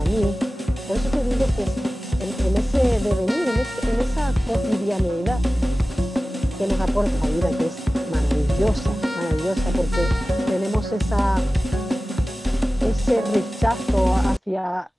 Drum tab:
HH |o---o---o---o---o---o---o---o-o-|o---o---o---o---o---o---o---o-o-|o---o---o---o---o---o---o---o---|o---o---o---o-------o---o---o---|
SD |--o-----o---o-------o-o-o---o-o-|--o---o-o---------o-o---o---o-o-|--o-----o---o-------o-o-o-------|--o---o-o---------------o---o-o-|
BD |o---o---------o-----------------|o---o---------o-----------------|o---o---------o-----------------|o---o---------o-----o-----------|

HH |o---o---o---o---o---o---o---o---|o---o---o---o---o---o---o---o---|o---o---o---o---o---o---o---o---|o---o---o---o-------o---o---o---|
SD |--o-----o---o-------o-o-o---o---|o-o---o-o-------o-o-o---o-----o-|--o-----o---o-------o-o-o-------|--o---o-o---------------o---o-o-|
BD |o---o---------o-----------------|----o---------o-------------o---|o---o---------o-----------------|o---o---------o-----o-----------|

HH |o---o---o---o---o---o---o---o---|o-o---o-o---o---o---o-o-o-o-oo--|
SD |--o-----o---o-------o-o-o---o---|--o-----o---------o-o-o-o-o-ooo-|
BD |o---o---------o-----------------|--------------o-----------------|